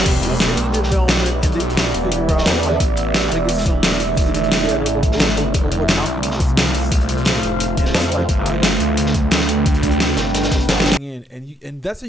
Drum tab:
CC |x-----------------------------------------------|------------------------------------------------|------------------------------------------------|------------------------------------------------|
HH |x-----x-----x-----x-----x-----x-----x-----x-----|x--x--x--x--x-----x-----x-----x-----x--x--x-----|x-----x-----x-----x-----x-----x-----x-----x-----|x--x--x--x--x-----x-----x-----x-----x--x--x-----|
SD |------------o--------------o--------o--o--------|------------o--------------------o--o-----------|------------o--------------o--------o--o--------|------------o--------------------o--o--o--------|
BD |o-----------------------------o-----------------|o-----------------------------o-----------------|o-----------------------------o-----------------|o-----------------------------o-----------------|

CC |------------------------------------------------|------------------------------------------------|------------------------------------------------|------------------------------------------------|
HH |x-----x-----x-----x-----x-----x-----x-----x-----|x--x--x--x--x-----x-----x-----x-----x--x--x-----|x-----x-----x-----x-----x-----x-----x-----x-----|x--x--x--x--x-----x-----x--x--x--x--x--x--x-----|
SD |------------o--------------o--------o--o--------|------------o--------------------o--o-----------|------------o--------------o--------o--o--------|------------o-----o-----o--o--o-----o---o-o-o---|
BD |o-----------------------------o-----------------|o-----------------------------o-----------------|o-----------------------------o-----------------|o-----o-----------------------o-----------------|